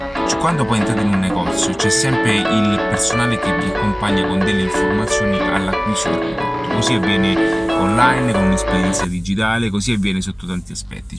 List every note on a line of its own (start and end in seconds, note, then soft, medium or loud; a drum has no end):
0.00 0.15 B3 medium
0.00 0.06 C#4 medium
0.00 0.17 E4 medium
0.15 0.42 E2 medium
0.15 0.47 E3 medium
0.15 3.26 B3 medium
0.15 0.39 C#4 medium
0.15 0.39 E4 medium
0.15 0.39 A4 medium
0.15 bombo low medium
0.15 bombo rim medium
0.15 high conga medium
0.15 high timbale medium
0.15 low timbale medium
0.15 short guiro medium
0.32 bombo rim medium
0.32 high timbale medium
0.32 short guiro medium
0.48 1.01 A1 medium
0.48 1.60 A2 medium
0.48 3.84 A3 medium
0.48 bombo low medium
0.48 bombo rim medium
0.48 high timbale medium
0.48 long guiro medium
0.81 1.05 C#4 medium
0.81 1.05 E4 medium
0.81 1.05 A4 medium
0.81 bombo rim medium
0.81 high conga medium
0.81 high timbale medium
0.81 short guiro medium
0.97 bombo rim medium
0.97 high conga medium
0.97 low conga medium
0.97 high timbale medium
0.97 short guiro medium
1.13 1.40 C#2 medium
1.13 bombo rim medium
1.13 high timbale medium
1.13 long guiro medium
1.30 high conga medium
1.30 high timbale loud
1.46 1.73 E2 medium
1.46 1.70 C#4 medium
1.46 1.70 E4 medium
1.46 1.70 G#4 medium
1.46 bombo low medium
1.46 bombo rim medium
1.46 low timbale medium
1.46 short guiro medium
1.62 bombo rim medium
1.62 low conga medium
1.62 low timbale medium
1.62 short guiro medium
1.79 1.96 A1 loud
1.79 2.12 E4 medium
1.79 2.13 A4 medium
1.79 bombo low medium
1.79 bombo rim medium
1.79 cowbell loud
1.79 long guiro medium
1.96 2.35 C#2 medium
2.10 2.36 C#4 medium
2.10 4.74 E4 medium
2.10 2.36 E4 medium
2.10 2.36 A4 medium
2.10 2.78 A4 medium
2.10 bombo rim medium
2.10 high conga medium
2.10 short guiro medium
2.28 bombo rim medium
2.28 high conga medium
2.28 short guiro medium
2.38 3.98 F#5 medium
2.44 2.71 E2 loud
2.44 2.78 C#5 medium
2.44 4.18 E5 loud
2.44 bombo rim medium
2.44 cowbell medium
2.44 long guiro medium
2.77 2.91 A1 medium
2.77 3.01 C#4 medium
2.77 3.01 E4 medium
2.77 3.12 A4 medium
2.77 3.01 A4 medium
2.77 3.18 C#5 medium
2.77 bombo low medium
2.77 bombo rim medium
2.77 high conga medium
2.77 short guiro medium
2.93 bombo rim medium
2.93 short guiro medium
3.10 3.27 D2 loud
3.10 3.44 A4 medium
3.10 3.51 D5 loud
3.10 bombo low medium
3.10 bombo rim medium
3.10 cowbell loud
3.10 long guiro medium
3.27 3.67 F#2 medium
3.42 3.66 D4 medium
3.42 3.67 F#4 medium
3.42 3.67 A4 medium
3.42 4.10 A4 medium
3.42 5.16 C#5 medium
3.42 bombo rim medium
3.42 high conga medium
3.42 short guiro medium
3.59 bombo rim medium
3.59 high conga medium
3.59 low conga medium
3.59 short guiro medium
3.75 4.02 A1 loud
3.75 4.09 F#4 medium
3.75 4.66 B4 loud
3.75 bombo rim medium
3.75 cowbell medium
3.75 long guiro medium
4.08 4.22 D2 medium
4.08 4.32 D4 medium
4.08 4.32 F#4 medium
4.08 4.41 F#4 medium
4.08 4.32 A4 medium
4.08 4.42 A4 medium
4.08 bombo low medium
4.08 bombo rim medium
4.08 high conga medium
4.08 low conga medium
4.08 short guiro medium
4.24 bombo rim medium
4.24 short guiro medium
4.40 4.57 D2 loud
4.40 4.74 F#4 medium
4.40 4.75 A4 medium
4.40 bombo low medium
4.40 bombo rim medium
4.40 cowbell loud
4.40 long guiro medium
4.57 4.97 F#2 medium
4.67 5.72 B4 medium
4.73 4.97 D4 medium
4.73 4.97 F#4 medium
4.73 7.18 F#4 medium
4.73 4.98 A4 medium
4.73 5.09 A4 medium
4.73 bombo rim medium
4.73 high conga medium
4.73 short guiro medium
4.90 bombo rim medium
4.90 high conga medium
4.90 short guiro medium
5.06 5.33 A1 medium
5.06 5.40 A4 medium
5.06 5.33 D5 loud
5.06 bombo rim medium
5.06 cowbell medium
5.06 long guiro medium
5.33 5.47 D5 medium
5.39 5.53 D2 medium
5.39 5.62 D4 medium
5.39 5.63 F#4 medium
5.39 5.63 A4 medium
5.39 6.11 A4 medium
5.39 5.79 C#5 medium
5.39 bombo low medium
5.39 bombo rim medium
5.39 high conga medium
5.39 low timbale medium
5.39 short guiro medium
5.56 bombo rim medium
5.56 short guiro medium
5.72 5.88 E2 loud
5.72 6.40 B4 medium
5.72 6.11 D5 medium
5.72 bombo low medium
5.72 bombo rim medium
5.72 cowbell loud
5.72 long guiro medium
5.88 6.28 G#2 medium
6.05 6.28 B3 medium
6.05 6.28 E4 medium
6.05 6.39 G#4 medium
6.05 6.29 G#4 medium
6.05 7.69 C#5 medium
6.05 bombo rim medium
6.05 high conga medium
6.05 short guiro medium
6.21 bombo rim medium
6.21 high conga medium
6.21 low conga medium
6.21 short guiro medium
6.38 6.64 B1 medium
6.38 6.69 D3 medium
6.38 6.71 G#4 medium
6.38 8.45 B4 medium
6.38 bombo rim medium
6.38 cowbell medium
6.38 long guiro medium
6.54 high conga loud
6.66 high conga medium
6.70 6.84 B1 medium
6.70 6.94 B2 medium
6.70 6.93 B3 medium
6.70 6.94 E4 medium
6.70 7.03 E4 medium
6.70 7.09 G#4 medium
6.70 6.94 B4 medium
6.70 bombo low medium
6.70 bombo rim medium
6.70 short guiro medium
6.76 low conga loud
6.87 bombo rim medium
6.87 low conga loud
6.87 short guiro medium
7.03 7.19 A1 loud
7.03 7.34 A2 medium
7.03 7.37 E4 medium
7.03 7.37 A4 medium
7.03 bombo low medium
7.03 bombo rim medium
7.03 cowbell loud
7.03 long guiro medium
7.19 7.59 C#2 medium
7.36 7.67 A2 medium
7.36 7.59 C#4 medium
7.36 7.59 E4 medium
7.36 9.04 E4 medium
7.36 7.60 A4 medium
7.36 8.02 A4 medium
7.36 bombo rim medium
7.36 high conga medium
7.36 short guiro medium
7.52 bombo rim medium
7.52 high conga medium
7.52 short guiro medium
7.68 7.95 E2 medium
7.68 8.00 E3 medium
7.68 8.01 C#5 medium
7.68 9.04 E5 loud
7.68 bombo rim medium
7.68 cowbell medium
7.68 long guiro medium
8.01 8.15 A1 medium
8.01 8.32 C#3 medium
8.01 8.25 C#4 medium
8.01 8.25 E4 medium
8.01 8.34 A4 medium
8.01 8.25 A4 medium
8.01 8.40 C#5 medium
8.01 bombo low medium
8.01 bombo rim medium
8.01 high conga medium
8.01 low timbale medium
8.01 short guiro medium
8.18 bombo rim medium
8.18 short guiro medium
8.34 8.50 D2 loud
8.34 8.65 F#3 medium
8.34 8.68 A4 medium
8.34 8.73 D5 medium
8.34 bombo low medium
8.34 bombo rim medium
8.34 cowbell loud
8.34 long guiro medium
8.50 8.90 F#2 medium
8.67 8.97 D3 medium
8.67 8.90 D4 medium
8.67 8.91 F#4 medium
8.67 8.91 A4 medium
8.67 9.04 A4 medium
8.67 9.04 C#5 medium
8.67 bombo rim medium
8.67 high conga medium
8.67 short guiro medium
8.83 bombo rim medium
8.83 high conga medium
8.83 low conga medium
8.83 short guiro medium
8.99 9.04 A1 loud
8.99 9.04 D3 medium
8.99 9.04 F#4 medium
8.99 9.04 B4 medium
8.99 bombo rim medium
8.99 cowbell medium
8.99 long guiro medium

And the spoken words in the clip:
quando poi entrate in un negozio c'è sempre il personale che vi accompagna con delle informazioni all'acquisto del prodotto. Così avviene online con un'esperienza digitale così avviene sotto tanti aspetti.